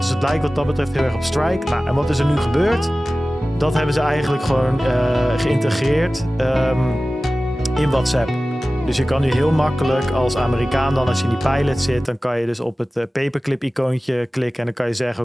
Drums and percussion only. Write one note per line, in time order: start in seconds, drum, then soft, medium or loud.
0.28 clap medium
1.68 clap medium
3.06 clap medium
4.46 clap medium
5.85 clap medium
7.24 clap medium
8.63 clap medium
10.03 clap medium
11.41 clap medium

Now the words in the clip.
Dus het lijkt wat dat betreft heel erg op Strike. Nou, en wat is er nu gebeurd? Dat hebben ze eigenlijk gewoon eh, geïntegreerd ehm, in WhatsApp. Dus je kan nu heel makkelijk als Amerikaan dan, als je in die pilot zit, dan kan je dus op het eh, paperclip icoontje klikken en dan kan je zeggen,